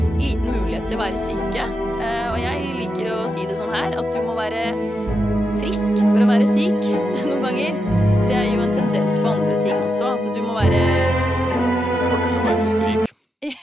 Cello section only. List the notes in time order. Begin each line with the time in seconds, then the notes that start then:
Already playing: A3
1.39 G3
2.32 F#3
3.23 E3
4.62 A3
5.09 G#3
6.93 F#3
7.85 F3
8.78 D#3
10.62 C4
11.54 B3
12.47 A3